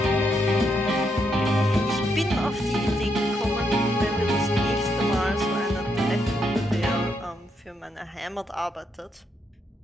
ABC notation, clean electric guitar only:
X:1
M:4/4
L:1/16
Q:"Swing 16ths" 1/4=106
K:Bbdor
V:1 name="Clean electric guitar"
[G,CEG] z2 [G,CEG] z2 [G,CEG] z2 [G,CEG] [G,CEG] z2 [G,CEG] z2 | [A,DFA] z2 [A,DFA] z2 [A,DFA] z3 [A,DFB] z3 [A,DFB] z | [A,DFA] z2 [A,DFA] z2 [A,DFA] z3 [A,DFA] z2 [A,DFA] z2 | [A,DFA] z12 z3 |]